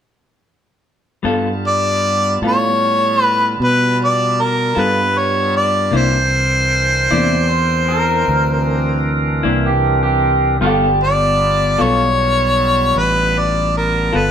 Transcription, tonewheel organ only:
1.25 G3 B3 F4 A5
5.91 E3 C4 D4 A#4
10.62 G3 B3 F4 A5

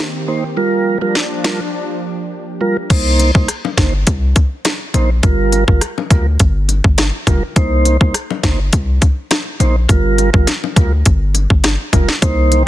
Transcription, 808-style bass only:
2.90 C2
3.35 C2
3.78 G1
4.07 C2
4.94 A#1
5.23 G1
5.68 G1
6.11 D2
6.40 G1
6.84 G1
7.27 F1
7.56 C2
8.01 C2
8.43 G1
8.73 C2
9.60 A#1
9.89 G1
10.34 G1
10.76 D2
11.06 G1
11.50 G1
11.93 F1
12.22 C2

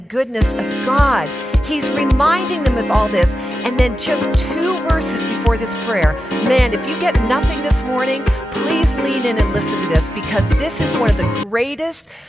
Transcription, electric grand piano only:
0.41 G#3 C#4 D#4 F4 C5
1.82 G#3 C#4 D#4 F4 C5
1.97 G#3 C#4 D#4 F4 C6
2.66 G#3 C#4 D#4 F4 C5
4.06 G#3 C#4 D#4 F4 C5
4.20 G#3 C#4 D#4 F4 C5
4.89 G3 C#4 D#4 F4 A#4
6.31 G3 C#4 D#4 F4 A#4
6.45 G3 C#4 D#4 F4 A#4
7.15 G#3 C4 D#4 A#4 G5
8.55 G#3 C4 D#4 G4 A#4
8.69 G#3 C4 D#4 A#4 G5
9.38 G#3 C#4 D#4 F4 C6
10.79 G#3 C#4 D#4 F4 C5
10.94 G#3 C#4 D#4 F4 C6

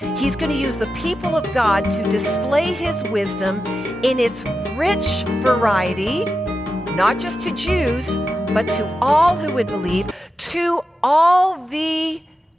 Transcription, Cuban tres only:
0.03 G#4
0.44 A#4
0.84 C5
1.25 D#5
1.44 G4
1.64 D#5
2.05 A4
2.25 D#4
2.65 A4
2.85 D#5
3.25 G#4
3.65 A#4
4.06 C5
4.46 D#5
4.66 G4
4.86 D#5
5.26 A4
5.46 D#4
5.87 A4
6.07 D#5
6.47 G#4
6.87 A#4
7.27 C5
7.67 D#5
7.88 G4
8.08 D#5
8.48 A4
8.68 D#4
9.08 A4
9.28 D#5
9.68 G#4

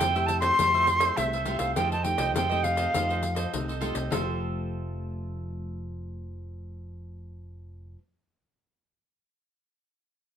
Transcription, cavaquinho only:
0.00 F4 A4 C5 E5
0.15 A4 C5 E5
0.41 A4 C5 E5
0.59 F4 A4 C5 E5
0.74 A4 C5 E5
0.87 muted cavaquinho stroke
1.00 A4 C5 E5
1.34 A4 C5 E5
1.46 F4 A4 C5 E5
1.59 A4 C5 E5
1.76 F4 A4 C5 D#5
1.92 A4 C5 D#5
2.04 muted cavaquinho stroke
2.17 A4 C5 D#5
2.35 F4 A4 C5 D#5
2.49 A4 C5 D#5
2.76 A4 C5 D#5
2.93 F4 A4 C5 D#5
3.09 A4 C5 D#5
3.22 muted cavaquinho stroke
3.35 A4 C5 D#5
3.68 A4 C5 D#5
3.81 F4 A4 C5 D#5
3.95 A4 C5 D#5
4.11 F4 A4 C5 E5

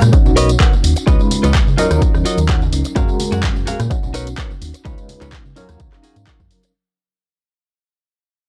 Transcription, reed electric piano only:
0.12 C#4 D#4 F#4
1.06 G#3 C#4 D#4 F4 B4
1.77 F#3 C#4 D#4 A#4
2.95 G#3 C#4 F#4 A#4
3.90 C#4 D#4 F#4
4.85 G#3 C#4 D#4 F4 B4
5.56 F#3 C#4 D#4 A#4 F5

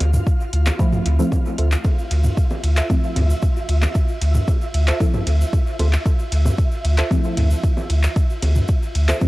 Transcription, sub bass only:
0.00 D2
0.53 D2
1.06 D2
1.58 D2
2.11 D2
2.63 D2
3.16 D2
3.69 D2
4.21 D2
4.74 D2
5.27 D2
5.79 D2
6.32 D2
6.85 D2
7.37 D2
7.90 D2
8.42 D2
8.95 D2

